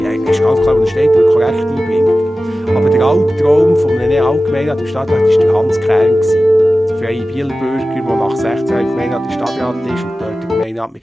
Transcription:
0.00 0.26 A2 medium
0.00 0.33 C4 medium
0.00 0.33 E4 medium
0.00 0.26 B4 medium
0.26 2.66 G2 medium
0.26 0.87 A4 medium
0.57 1.16 F4 medium
0.87 1.76 A4 medium
1.16 2.06 F4 medium
1.47 2.36 A#3 medium
1.77 2.67 A4 medium
2.06 2.97 F4 medium
2.37 3.31 A#3 medium
2.67 5.06 G2 medium
2.67 3.27 A4 medium
2.98 3.57 F4 medium
3.28 3.87 A4 medium
3.58 4.17 F4 medium
3.88 5.08 A4 medium
4.18 4.77 F4 medium
4.47 6.87 A#3 medium
4.78 5.37 F4 medium
5.08 7.48 G2 medium
5.08 5.68 A4 medium
5.39 5.98 F4 medium
5.69 6.27 A4 medium
5.99 6.58 F4 medium
6.28 7.54 A4 medium
6.59 7.18 F4 medium
6.89 7.55 A#3 medium
7.19 7.55 F4 medium
7.49 9.88 C3 medium
7.78 8.38 E4 soft
8.09 8.99 G4 medium
8.38 9.29 E4 soft
8.68 10.53 G3 medium
8.99 10.49 G4 medium
9.29 9.46 D4 medium
9.46 9.96 E4 soft
9.59 9.95 B3 soft
9.89 10.63 F3 medium
10.20 10.63 E4 medium
10.50 10.63 A4 medium

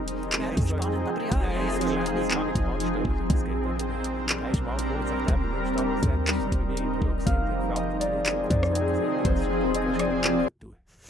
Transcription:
0.00 0.53 F1 loud
0.00 3.26 F3 medium
0.00 7.23 C4 medium
0.00 3.26 D#4 medium
0.00 3.26 G#4 medium
0.08 closed hi-hat medium
0.32 clap loud
0.32 closed hi-hat medium
0.57 1.05 F2 loud
0.57 kick medium
0.57 closed hi-hat medium
0.82 closed hi-hat medium
1.32 2.52 F1 loud
1.32 kick loud
1.32 closed hi-hat medium
1.81 closed hi-hat medium
2.06 closed hi-hat medium
2.30 clap loud
2.30 closed hi-hat medium
2.55 3.03 F1 loud
2.55 kick medium
2.55 closed hi-hat medium
2.80 closed hi-hat medium
3.05 3.29 F1 loud
3.05 kick medium
3.30 4.50 A#1 loud
3.30 7.23 G3 medium
3.30 5.26 D4 medium
3.30 7.23 A#4 medium
3.30 kick loud
3.30 closed hi-hat medium
3.79 closed hi-hat medium
4.04 closed hi-hat medium
4.29 clap loud
4.29 closed hi-hat medium
4.54 5.25 A#1 loud
4.54 kick medium
4.54 closed hi-hat medium
4.79 closed hi-hat medium
5.28 6.00 D#1 loud
5.28 7.25 D#4 medium
5.28 kick loud
5.28 closed hi-hat medium
5.78 closed hi-hat medium
6.03 6.41 D#2 loud
6.03 kick loud
6.03 closed hi-hat medium
6.27 clap loud
6.27 closed hi-hat medium
6.40 6.52 F1 loud
6.52 7.00 D#1 loud
6.52 kick medium
6.52 closed hi-hat medium
6.77 closed hi-hat medium
7.02 7.26 D#1 loud
7.02 kick medium
7.26 8.47 F1 loud
7.26 10.48 F3 medium
7.26 7.50 F3 loud
7.26 10.48 C4 medium
7.26 9.23 D#4 medium
7.26 10.48 G#4 medium
7.26 8.93 F5 medium
7.26 kick loud
7.26 closed hi-hat medium
7.51 7.75 F3 medium
7.76 8.24 F3 medium
7.76 8.06 D#5 medium
7.76 closed hi-hat medium
8.00 9.99 D#4 medium
8.00 8.50 D5 medium
8.00 closed hi-hat medium
8.25 8.49 F3 loud
8.25 9.25 C5 medium
8.25 clap loud
8.25 closed hi-hat medium
8.50 8.98 F2 loud
8.50 9.23 F3 medium
8.50 9.81 D5 medium
8.50 kick medium
8.50 closed hi-hat medium
8.63 cross-stick loud
8.75 closed hi-hat medium
9.25 10.45 F1 loud
9.25 9.48 F3 loud
9.25 10.48 C5 loud
9.25 10.48 D5 medium
9.25 kick loud
9.25 closed hi-hat medium
9.50 9.73 F3 medium
9.74 10.23 F3 medium
9.74 10.06 D#5 medium
9.74 closed hi-hat medium
9.99 10.48 D#4 medium
9.99 10.48 D5 medium
9.99 cross-stick medium
9.99 closed hi-hat medium
10.24 10.48 F3 medium
10.24 clap loud
10.24 closed hi-hat medium

